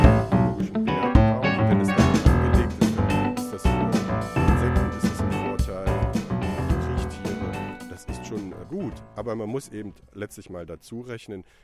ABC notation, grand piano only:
X:1
M:4/4
L:1/16
Q:"Swing 16ths" 1/4=108
K:Edor
V:1 name="Grand piano" clef=bass
A,,, z B,,, z4 z A,, z A,, A,, G,, z =F,,, z | E,,,3 z G,,, G,,,2 z3 B,,,2 A,,, A,,, z =F,,, | E,,,3 z G,,, G,,,2 z3 A,,,2 z B,,, F,,, =F,,, | E,,,3 z G,,, G,,,2 z3 B,,,2 A,,, A,,, z ^A,,, |
A,,,3 z B,,, B,,,2 z2 A,, z A,, z =C,, B,,, ^A,,, |]